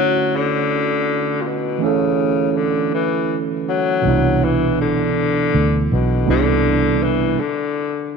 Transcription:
0.00 1.76 D3 medium
0.00 0.38 F#3 loud
0.00 1.77 A3 soft
0.00 1.78 C#4 soft
0.00 1.79 E4 soft
0.00 1.83 F#4 medium
0.36 1.42 D3 medium
1.41 1.49 A#2 medium
1.47 1.85 B2 medium
1.78 3.98 E3 medium
1.78 3.99 A3 medium
1.78 4.00 C#4 medium
1.83 2.51 C#3 medium
1.83 4.01 E4 soft
1.83 4.02 A4 medium
2.51 2.58 C#3 medium
2.57 2.93 D3 medium
2.94 3.37 E3 medium
3.69 4.46 F#3 medium
4.02 5.49 C2 medium
4.02 6.21 B2 medium
4.02 6.22 E3 medium
4.02 6.23 B3 medium
4.07 6.24 D4 medium
4.07 6.25 E4 medium
4.44 4.80 E3 medium
4.81 5.87 D3 medium
5.54 5.87 D2 medium
5.92 6.24 B1 medium
5.92 6.25 B2 medium
6.25 7.34 C2 medium
6.25 7.37 C3 medium
6.25 7.37 G3 medium
6.25 7.38 B3 medium
6.25 7.38 D4 medium
6.25 7.39 E4 medium
6.30 7.04 D3 loud
7.03 7.41 E3 medium
7.40 8.17 D3 medium

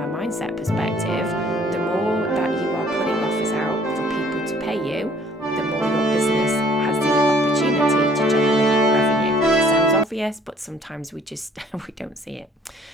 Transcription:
0.00 0.64 A1 medium
0.00 0.24 B3 medium
0.00 0.65 E4 medium
0.00 0.24 B4 medium
0.00 0.65 B4 medium
0.67 5.24 A1 medium
0.67 1.83 A2 medium
0.67 1.04 A3 medium
0.67 5.23 G4 medium
0.67 1.04 A4 medium
0.67 5.23 C5 medium
1.07 2.24 F3 loud
1.07 2.24 F4 medium
2.27 2.83 C4 loud
2.27 2.87 C5 medium
2.86 3.05 D4 medium
2.86 3.05 D5 medium
3.06 3.84 A3 loud
3.06 3.80 A4 medium
3.84 4.97 C4 loud
3.84 4.97 C5 medium
5.40 10.04 D2 medium
5.40 5.77 D4 loud
5.40 6.96 F#4 medium
5.40 6.96 D5 medium
5.40 5.77 D5 medium
5.80 6.96 A3 loud
5.80 6.97 A4 loud
7.00 7.56 D4 loud
7.00 7.75 F#4 medium
7.00 7.75 D5 medium
7.00 7.56 D5 loud
7.59 7.69 E4 loud
7.59 7.78 E5 medium
7.79 8.16 D4 loud
7.79 10.04 F#4 medium
7.79 10.04 D5 loud
7.79 8.19 D5 loud
8.19 9.37 A3 loud
8.19 9.38 A4 loud
9.41 9.97 E4 loud
9.41 9.97 E5 loud

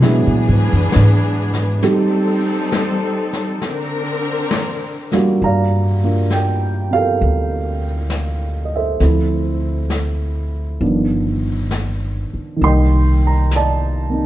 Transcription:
0.02 0.26 B2 medium
0.02 1.81 E3 medium
0.02 0.58 F#3 medium
0.02 0.58 G#3 soft
0.02 1.80 B3 medium
0.02 0.58 B3 soft
0.02 1.81 D4 medium
0.02 0.58 D4 soft
0.02 0.58 E4 medium
0.02 1.80 G#4 medium
0.02 brush sweep medium
0.02 snare soft
0.27 0.48 A#2 medium
0.48 0.70 G#2 medium
0.73 0.89 F#2 medium
0.92 1.80 G#2 medium
0.92 snare medium
1.53 snare soft
1.82 2.37 G3 soft
1.82 3.61 G3 medium
1.82 2.38 A3 soft
1.82 2.38 C4 soft
1.82 3.60 C4 medium
1.82 2.38 D#4 soft
1.82 3.61 D#4 medium
1.82 2.38 G4 medium
1.82 3.61 A4 medium
1.82 brush sweep soft
1.82 snare soft
2.72 snare medium
3.33 snare soft
3.60 5.40 D3 medium
3.60 5.39 C4 medium
3.60 5.39 D4 medium
3.60 5.40 A#4 medium
3.60 brush sweep medium
3.60 snare soft
4.51 snare medium
5.12 6.26 G3 medium
5.12 6.02 A#3 medium
5.12 6.03 D4 soft
5.12 6.03 F4 soft
5.12 6.26 F#4 medium
5.12 snare soft
5.40 7.18 G2 medium
5.40 6.35 A#5 medium
5.40 brush sweep soft
5.45 7.20 D5 medium
5.45 6.91 F5 medium
6.04 9.02 A#3 soft
6.04 9.02 D4 soft
6.04 6.91 F4 soft
6.30 6.89 G5 medium
6.30 snare soft
6.30 hi-hat pedal soft
6.90 9.00 C4 soft
6.90 9.02 F4 soft
6.90 9.03 G4 soft
6.90 8.59 F5 medium
6.95 8.70 A4 medium
6.95 8.70 A#4 medium
7.20 8.97 D2 medium
7.20 brush sweep soft
8.10 snare soft
8.10 hi-hat pedal soft
8.65 8.74 D#5 soft
8.76 10.51 A4 soft
8.76 10.51 C5 soft
8.76 10.50 E5 medium
9.00 10.77 D2 medium
9.00 10.80 F3 soft
9.00 10.81 A3 soft
9.00 10.81 C4 soft
9.00 10.81 E4 soft
9.00 brush sweep soft
9.00 snare soft
9.90 snare soft
9.90 hi-hat pedal soft
10.81 12.28 G1 medium
10.81 12.55 D#3 soft
10.81 12.61 F3 soft
10.81 12.62 B3 soft
10.81 12.61 D4 soft
10.81 brush sweep soft
11.71 snare soft
11.71 hi-hat pedal soft
12.34 muted upright bass stroke soft
12.57 14.26 D#3 soft
12.57 14.26 G3 soft
12.61 14.26 C2 medium
12.61 14.08 A#3 soft
12.61 13.26 C6 medium
12.61 brush sweep soft
12.65 13.55 D#5 medium
12.65 14.26 G5 medium
13.27 13.52 A#5 medium
13.51 snare soft
13.51 hi-hat pedal medium
13.56 14.26 D5 soft
13.56 14.26 D#5 soft
13.56 14.26 A5 medium
14.10 14.26 A#3 soft
14.10 14.26 C4 soft
14.10 14.26 D#4 soft

